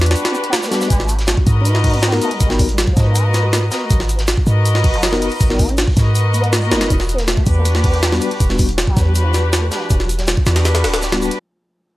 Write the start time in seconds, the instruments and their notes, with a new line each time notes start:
Already playing: 808-style bass E2, string section D4 F#4 G4 B4
0.01 snare, closed hi-hat
0.06 closed hi-hat
0.11 snare, closed hi-hat
0.16 closed hi-hat, shaker
0.25 snare, closed hi-hat
0.34 shaker
0.44 closed hi-hat
0.53 snare, closed hi-hat, shaker
0.62 snare, shaker
0.71 tine electric piano G3 B3 D4 F#4, string section D4 F#4 G4 B4, snare, closed hi-hat, shaker
0.81 snare, shaker
0.90 808-style bass G#1, kick, closed hi-hat, shaker
1.00 snare
1.08 closed hi-hat, shaker
1.19 snare, closed hi-hat
1.27 snare, closed hi-hat, shaker
1.37 kick
1.47 808-style bass G#2, string section F#4 A#4 B4 D#5, kick, closed hi-hat, shaker
1.65 closed hi-hat, shaker
1.75 snare
1.84 kick, closed hi-hat, open hi-hat
1.94 closed hi-hat
2.02 snare, closed hi-hat, shaker
2.12 tine electric piano B3 D#4 F#4 A#4, snare
2.22 string section F#4 A#4 B4 D#5, closed hi-hat, shaker
2.31 closed hi-hat
2.40 808-style bass G#1, kick, closed hi-hat, shaker
2.50 tine electric piano B3 D#4 F#4 A#4, snare
2.59 kick, open hi-hat, shaker
2.69 closed hi-hat
2.78 snare, closed hi-hat, shaker
2.87 kick
2.97 808-style bass G#2, string section F#4 A#4 B4 D#5, kick, snare, closed hi-hat, shaker
3.15 closed hi-hat, shaker
3.34 snare, closed hi-hat, shaker
3.53 snare, closed hi-hat, shaker
3.71 string section F#4 A#4 B4 D#5, snare, closed hi-hat, shaker
3.90 808-style bass G#1, kick, closed hi-hat, shaker
4.00 snare
4.09 closed hi-hat, shaker
4.19 snare, closed hi-hat
4.27 snare, closed hi-hat, shaker
4.37 kick
4.46 808-style bass G#2, string section F#4 A#4 B4 D#5, shaker
4.65 closed hi-hat, shaker
4.75 snare
4.84 808-style bass F#1, kick, closed hi-hat, open hi-hat
4.94 closed hi-hat
5.02 snare, closed hi-hat, shaker
5.12 tine electric piano B3 D#4 F#4 A#4, snare
5.21 string section F#4 A#4 B4 D#5, closed hi-hat, shaker
5.32 closed hi-hat
5.40 808-style bass G#1, kick, closed hi-hat, shaker
5.50 tine electric piano B3 D#4 F#4 A#4, snare
5.59 kick, open hi-hat, shaker
5.69 closed hi-hat
5.77 snare, closed hi-hat, shaker
5.88 kick
5.97 808-style bass G#2, string section F#4 A#4 B4 D#5, kick, snare, closed hi-hat, shaker
6.15 closed hi-hat, shaker
6.34 closed hi-hat, shaker
6.44 closed hi-hat
6.53 snare, closed hi-hat, shaker
6.62 string section F#4 A#4 B4 D#5
6.72 808-style bass F#1, tine electric piano B3 D#4 F#4 A#4, snare, closed hi-hat, shaker
6.81 snare, closed hi-hat
6.90 808-style bass E1, kick, closed hi-hat, shaker
7.00 snare
7.09 closed hi-hat, shaker
7.18 snare, closed hi-hat
7.28 snare, closed hi-hat, shaker
7.37 kick
7.46 808-style bass E2, string section D4 F#4 G4 B4, kick, closed hi-hat, shaker
7.65 closed hi-hat, shaker
7.75 snare
7.84 kick, closed hi-hat, open hi-hat
7.94 closed hi-hat
8.03 snare, closed hi-hat, shaker
8.12 tine electric piano G3 B3 D4 F#4, snare
8.21 string section D4 F#4 G4 B4, closed hi-hat, shaker
8.31 closed hi-hat
8.40 808-style bass E1, kick, closed hi-hat, shaker
8.49 tine electric piano G3 B3 D4 F#4, snare
8.59 kick, open hi-hat, shaker
8.69 closed hi-hat
8.78 snare, closed hi-hat, shaker
8.87 kick
8.96 808-style bass E2, string section D4 F#4 G4 B4, kick, snare, closed hi-hat, shaker
9.15 closed hi-hat, shaker
9.34 snare, closed hi-hat, shaker
9.53 snare, closed hi-hat, shaker
9.71 string section D4 F#4 G4 B4, snare, closed hi-hat, shaker
9.90 808-style bass E1, kick, closed hi-hat, shaker
10.00 snare
10.09 closed hi-hat, shaker
10.18 snare, closed hi-hat
10.27 snare, closed hi-hat, shaker
10.37 kick
10.46 808-style bass E2, string section D4 F#4 G4 B4, snare, closed hi-hat, shaker
10.56 snare, closed hi-hat
10.65 snare, closed hi-hat, shaker
10.75 snare, closed hi-hat
10.84 808-style bass D1, snare, closed hi-hat, open hi-hat
10.94 snare, closed hi-hat
11.02 snare, closed hi-hat, shaker
11.12 tine electric piano G3 B3 D4 F#4, snare, closed hi-hat
11.21 string section D4 F#4 G4 B4, shaker
11.31 closed hi-hat